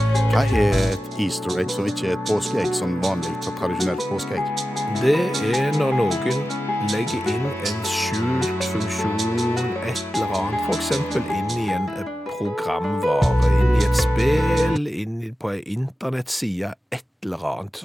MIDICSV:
0, 0, Header, 1, 6, 480
1, 0, Start_track
1, 0, Tempo, 769231
1, 568, Time_signature, 4, 2, 24, 8
1, 9226, End_track
2, 0, Start_track
2, 0, Title_t, "Flugelhorn"
2, 0, Program_c, 0, 56
2, 0, Note_on_c, 0, 73, 106
2, 304, Note_off_c, 0, 73, 0
2, 7779, Note_on_c, 0, 69, 72
2, 8137, Note_on_c, 0, 71, 87
2, 8147, Note_off_c, 0, 69, 0
2, 8973, Note_off_c, 0, 71, 0
2, 8978, Note_on_c, 0, 71, 81
2, 9197, Note_off_c, 0, 71, 0
2, 9226, End_track
3, 0, Start_track
3, 0, Title_t, "Ukulele"
3, 0, Program_c, 1, 24
3, 0, Note_on_c, 1, 61, 79
3, 77, Note_off_c, 1, 61, 0
3, 90, Note_on_c, 1, 68, 80
3, 317, Note_off_c, 1, 68, 0
3, 330, Note_on_c, 1, 68, 79
3, 437, Note_off_c, 1, 68, 0
3, 449, Note_on_c, 1, 64, 105
3, 557, Note_off_c, 1, 64, 0
3, 808, Note_on_c, 1, 69, 60
3, 916, Note_off_c, 1, 69, 0
3, 929, Note_on_c, 1, 66, 75
3, 1037, Note_off_c, 1, 66, 0
3, 1049, Note_on_c, 1, 71, 65
3, 1157, Note_off_c, 1, 71, 0
3, 1169, Note_on_c, 1, 62, 63
3, 1277, Note_off_c, 1, 62, 0
3, 1289, Note_on_c, 1, 69, 65
3, 1517, Note_off_c, 1, 69, 0
3, 1528, Note_on_c, 1, 69, 61
3, 1636, Note_off_c, 1, 69, 0
3, 1646, Note_on_c, 1, 66, 89
3, 1755, Note_off_c, 1, 66, 0
3, 1769, Note_on_c, 1, 71, 56
3, 1877, Note_off_c, 1, 71, 0
3, 1888, Note_on_c, 1, 62, 58
3, 1997, Note_off_c, 1, 62, 0
3, 2010, Note_on_c, 1, 69, 59
3, 2237, Note_off_c, 1, 69, 0
3, 2249, Note_on_c, 1, 69, 59
3, 2357, Note_off_c, 1, 69, 0
3, 2369, Note_on_c, 1, 66, 87
3, 2477, Note_off_c, 1, 66, 0
3, 2486, Note_on_c, 1, 71, 64
3, 2595, Note_off_c, 1, 71, 0
3, 2609, Note_on_c, 1, 61, 67
3, 2717, Note_off_c, 1, 61, 0
3, 2728, Note_on_c, 1, 68, 60
3, 2956, Note_off_c, 1, 68, 0
3, 2968, Note_on_c, 1, 68, 65
3, 3076, Note_off_c, 1, 68, 0
3, 3088, Note_on_c, 1, 64, 82
3, 3196, Note_off_c, 1, 64, 0
3, 3211, Note_on_c, 1, 71, 65
3, 3318, Note_off_c, 1, 71, 0
3, 3329, Note_on_c, 1, 61, 64
3, 3437, Note_off_c, 1, 61, 0
3, 3449, Note_on_c, 1, 68, 66
3, 3677, Note_off_c, 1, 68, 0
3, 3691, Note_on_c, 1, 68, 64
3, 3798, Note_off_c, 1, 68, 0
3, 3810, Note_on_c, 1, 64, 82
3, 3917, Note_off_c, 1, 64, 0
3, 3928, Note_on_c, 1, 71, 64
3, 4036, Note_off_c, 1, 71, 0
3, 4050, Note_on_c, 1, 61, 63
3, 4158, Note_off_c, 1, 61, 0
3, 4170, Note_on_c, 1, 68, 67
3, 4397, Note_off_c, 1, 68, 0
3, 4409, Note_on_c, 1, 69, 68
3, 4517, Note_off_c, 1, 69, 0
3, 4529, Note_on_c, 1, 66, 89
3, 4637, Note_off_c, 1, 66, 0
3, 4647, Note_on_c, 1, 73, 61
3, 4756, Note_off_c, 1, 73, 0
3, 4770, Note_on_c, 1, 64, 60
3, 4877, Note_off_c, 1, 64, 0
3, 4889, Note_on_c, 1, 69, 72
3, 5117, Note_off_c, 1, 69, 0
3, 5129, Note_on_c, 1, 69, 69
3, 5237, Note_off_c, 1, 69, 0
3, 5248, Note_on_c, 1, 66, 84
3, 5356, Note_off_c, 1, 66, 0
3, 5368, Note_on_c, 1, 73, 70
3, 5476, Note_off_c, 1, 73, 0
3, 5489, Note_on_c, 1, 64, 67
3, 5597, Note_off_c, 1, 64, 0
3, 5606, Note_on_c, 1, 69, 68
3, 5836, Note_off_c, 1, 69, 0
3, 5848, Note_on_c, 1, 69, 68
3, 5956, Note_off_c, 1, 69, 0
3, 5968, Note_on_c, 1, 66, 81
3, 6076, Note_off_c, 1, 66, 0
3, 6088, Note_on_c, 1, 73, 68
3, 6196, Note_off_c, 1, 73, 0
3, 6208, Note_on_c, 1, 64, 67
3, 6316, Note_off_c, 1, 64, 0
3, 6326, Note_on_c, 1, 68, 68
3, 6555, Note_off_c, 1, 68, 0
3, 6568, Note_on_c, 1, 68, 64
3, 6676, Note_off_c, 1, 68, 0
3, 6688, Note_on_c, 1, 64, 87
3, 6796, Note_off_c, 1, 64, 0
3, 6808, Note_on_c, 1, 71, 67
3, 6916, Note_off_c, 1, 71, 0
3, 6928, Note_on_c, 1, 62, 64
3, 7036, Note_off_c, 1, 62, 0
3, 7046, Note_on_c, 1, 68, 68
3, 7276, Note_off_c, 1, 68, 0
3, 7288, Note_on_c, 1, 68, 68
3, 7396, Note_off_c, 1, 68, 0
3, 7410, Note_on_c, 1, 64, 97
3, 7517, Note_off_c, 1, 64, 0
3, 7527, Note_on_c, 1, 62, 66
3, 7642, Note_off_c, 1, 62, 0
3, 7650, Note_on_c, 1, 71, 66
3, 7757, Note_off_c, 1, 71, 0
3, 7770, Note_on_c, 1, 71, 72
3, 7877, Note_off_c, 1, 71, 0
3, 8011, Note_on_c, 1, 62, 67
3, 8118, Note_off_c, 1, 62, 0
3, 8129, Note_on_c, 1, 71, 69
3, 8237, Note_off_c, 1, 71, 0
3, 8249, Note_on_c, 1, 69, 71
3, 8477, Note_off_c, 1, 69, 0
3, 8491, Note_on_c, 1, 66, 75
3, 8598, Note_off_c, 1, 66, 0
3, 8609, Note_on_c, 1, 69, 69
3, 8717, Note_off_c, 1, 69, 0
3, 8731, Note_on_c, 1, 69, 81
3, 8838, Note_off_c, 1, 69, 0
3, 8851, Note_on_c, 1, 69, 75
3, 8958, Note_off_c, 1, 69, 0
3, 8969, Note_on_c, 1, 69, 82
3, 9197, Note_off_c, 1, 69, 0
3, 9226, End_track
4, 0, Start_track
4, 0, Title_t, "String quartet"
4, 0, Program_c, 2, 48
4, 0, Note_on_c, 2, 57, 69
4, 0, Note_on_c, 2, 61, 81
4, 558, Note_off_c, 2, 57, 0
4, 558, Note_off_c, 2, 61, 0
4, 567, Note_on_c, 2, 47, 57
4, 567, Note_on_c, 2, 57, 54
4, 568, Note_on_c, 2, 54, 54
4, 568, Note_on_c, 2, 62, 60
4, 2469, Note_off_c, 2, 47, 0
4, 2469, Note_off_c, 2, 54, 0
4, 2469, Note_off_c, 2, 57, 0
4, 2469, Note_off_c, 2, 62, 0
4, 2485, Note_on_c, 2, 49, 60
4, 2486, Note_on_c, 2, 59, 60
4, 2486, Note_on_c, 2, 64, 67
4, 2487, Note_on_c, 2, 56, 58
4, 4388, Note_off_c, 2, 49, 0
4, 4388, Note_off_c, 2, 56, 0
4, 4388, Note_off_c, 2, 59, 0
4, 4409, Note_on_c, 2, 42, 67
4, 4410, Note_on_c, 2, 54, 58
4, 4410, Note_on_c, 2, 57, 57
4, 6303, Note_off_c, 2, 64, 0
4, 6310, Note_off_c, 2, 42, 0
4, 6310, Note_off_c, 2, 54, 0
4, 6310, Note_off_c, 2, 57, 0
4, 6327, Note_on_c, 2, 52, 58
4, 6328, Note_on_c, 2, 40, 65
4, 6328, Note_on_c, 2, 56, 59
4, 6331, Note_on_c, 2, 62, 78
4, 7278, Note_off_c, 2, 52, 0
4, 7279, Note_off_c, 2, 40, 0
4, 7279, Note_off_c, 2, 56, 0
4, 7280, Note_off_c, 2, 62, 0
4, 8247, Note_on_c, 2, 50, 77
4, 8248, Note_on_c, 2, 57, 68
4, 8248, Note_on_c, 2, 59, 77
4, 9226, Note_off_c, 2, 50, 0
4, 9226, Note_off_c, 2, 57, 0
4, 9226, Note_off_c, 2, 59, 0
4, 9226, End_track
5, 0, Start_track
5, 0, Title_t, "Upright bass"
5, 0, Program_c, 3, 32
5, 0, Note_on_c, 3, 33, 107
5, 405, Note_off_c, 3, 33, 0
5, 449, Note_on_c, 3, 33, 87
5, 542, Note_off_c, 3, 33, 0
5, 8249, Note_on_c, 3, 35, 86
5, 9166, Note_off_c, 3, 35, 0
5, 9226, End_track
6, 0, Start_track
6, 0, Title_t, "Drums"
6, 94, Note_on_c, 9, 82, 57
6, 157, Note_off_c, 9, 82, 0
6, 208, Note_on_c, 9, 37, 80
6, 213, Note_on_c, 9, 82, 14
6, 253, Note_off_c, 9, 82, 0
6, 253, Note_on_c, 9, 82, 20
6, 270, Note_off_c, 9, 37, 0
6, 296, Note_off_c, 9, 82, 0
6, 296, Note_on_c, 9, 82, 25
6, 328, Note_on_c, 9, 36, 57
6, 359, Note_off_c, 9, 82, 0
6, 390, Note_off_c, 9, 36, 0
6, 453, Note_on_c, 9, 82, 64
6, 484, Note_off_c, 9, 82, 0
6, 484, Note_on_c, 9, 82, 51
6, 513, Note_off_c, 9, 82, 0
6, 513, Note_on_c, 9, 82, 44
6, 541, Note_off_c, 9, 82, 0
6, 541, Note_on_c, 9, 82, 34
6, 571, Note_off_c, 9, 82, 0
6, 571, Note_on_c, 9, 82, 42
6, 634, Note_off_c, 9, 82, 0
6, 693, Note_on_c, 9, 82, 25
6, 756, Note_off_c, 9, 82, 0
6, 933, Note_on_c, 9, 82, 54
6, 995, Note_off_c, 9, 82, 0
6, 1054, Note_on_c, 9, 82, 49
6, 1116, Note_off_c, 9, 82, 0
6, 1172, Note_on_c, 9, 82, 25
6, 1234, Note_off_c, 9, 82, 0
6, 1411, Note_on_c, 9, 82, 55
6, 1473, Note_off_c, 9, 82, 0
6, 1531, Note_on_c, 9, 82, 46
6, 1594, Note_off_c, 9, 82, 0
6, 1651, Note_on_c, 9, 82, 25
6, 1714, Note_off_c, 9, 82, 0
6, 1893, Note_on_c, 9, 82, 54
6, 1955, Note_off_c, 9, 82, 0
6, 2014, Note_on_c, 9, 82, 46
6, 2076, Note_off_c, 9, 82, 0
6, 2134, Note_on_c, 9, 82, 28
6, 2197, Note_off_c, 9, 82, 0
6, 2373, Note_on_c, 9, 82, 58
6, 2436, Note_off_c, 9, 82, 0
6, 2495, Note_on_c, 9, 82, 43
6, 2558, Note_off_c, 9, 82, 0
6, 2614, Note_on_c, 9, 82, 30
6, 2676, Note_off_c, 9, 82, 0
6, 2853, Note_on_c, 9, 82, 57
6, 2916, Note_off_c, 9, 82, 0
6, 2974, Note_on_c, 9, 82, 47
6, 3036, Note_off_c, 9, 82, 0
6, 3093, Note_on_c, 9, 82, 27
6, 3155, Note_off_c, 9, 82, 0
6, 3334, Note_on_c, 9, 82, 57
6, 3397, Note_off_c, 9, 82, 0
6, 3455, Note_on_c, 9, 82, 47
6, 3518, Note_off_c, 9, 82, 0
6, 3575, Note_on_c, 9, 82, 27
6, 3637, Note_off_c, 9, 82, 0
6, 3814, Note_on_c, 9, 82, 54
6, 3876, Note_off_c, 9, 82, 0
6, 3936, Note_on_c, 9, 82, 45
6, 3998, Note_off_c, 9, 82, 0
6, 4057, Note_on_c, 9, 82, 29
6, 4119, Note_off_c, 9, 82, 0
6, 4297, Note_on_c, 9, 82, 60
6, 4360, Note_off_c, 9, 82, 0
6, 4415, Note_on_c, 9, 82, 50
6, 4478, Note_off_c, 9, 82, 0
6, 4537, Note_on_c, 9, 82, 29
6, 4599, Note_off_c, 9, 82, 0
6, 4777, Note_on_c, 9, 82, 63
6, 4839, Note_off_c, 9, 82, 0
6, 4896, Note_on_c, 9, 82, 50
6, 4958, Note_off_c, 9, 82, 0
6, 5076, Note_on_c, 9, 82, 26
6, 5139, Note_off_c, 9, 82, 0
6, 5256, Note_on_c, 9, 82, 57
6, 5318, Note_off_c, 9, 82, 0
6, 5375, Note_on_c, 9, 82, 48
6, 5437, Note_off_c, 9, 82, 0
6, 5495, Note_on_c, 9, 82, 28
6, 5557, Note_off_c, 9, 82, 0
6, 5733, Note_on_c, 9, 82, 57
6, 5796, Note_off_c, 9, 82, 0
6, 5853, Note_on_c, 9, 82, 48
6, 5916, Note_off_c, 9, 82, 0
6, 5972, Note_on_c, 9, 82, 30
6, 6034, Note_off_c, 9, 82, 0
6, 6213, Note_on_c, 9, 82, 60
6, 6275, Note_off_c, 9, 82, 0
6, 6332, Note_on_c, 9, 82, 45
6, 6394, Note_off_c, 9, 82, 0
6, 6453, Note_on_c, 9, 82, 29
6, 6515, Note_off_c, 9, 82, 0
6, 6692, Note_on_c, 9, 82, 61
6, 6754, Note_off_c, 9, 82, 0
6, 6813, Note_on_c, 9, 82, 52
6, 6876, Note_off_c, 9, 82, 0
6, 6933, Note_on_c, 9, 82, 28
6, 6996, Note_off_c, 9, 82, 0
6, 7172, Note_on_c, 9, 82, 58
6, 7234, Note_off_c, 9, 82, 0
6, 8249, Note_on_c, 9, 36, 110
6, 8254, Note_on_c, 9, 82, 53
6, 8312, Note_off_c, 9, 36, 0
6, 8316, Note_off_c, 9, 82, 0
6, 8373, Note_on_c, 9, 82, 34
6, 8435, Note_off_c, 9, 82, 0
6, 8613, Note_on_c, 9, 82, 66
6, 8675, Note_off_c, 9, 82, 0
6, 8728, Note_on_c, 9, 37, 113
6, 8730, Note_on_c, 9, 36, 111
6, 8733, Note_on_c, 9, 82, 60
6, 8790, Note_off_c, 9, 37, 0
6, 8792, Note_off_c, 9, 36, 0
6, 8795, Note_off_c, 9, 82, 0
6, 8852, Note_on_c, 9, 82, 30
6, 8915, Note_off_c, 9, 82, 0
6, 9090, Note_on_c, 9, 82, 68
6, 9153, Note_off_c, 9, 82, 0
6, 9226, End_track
0, 0, End_of_file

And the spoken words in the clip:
Hva er et easter egg som ikke er et påskeegg, sånn vanlig tradisjonelt påskeegg? Det er når noen legger inn en skjult funksjon, et eller annet, eksempel inn i en eh, programvare, inn i et spill, inn på en internettside, et eller annet.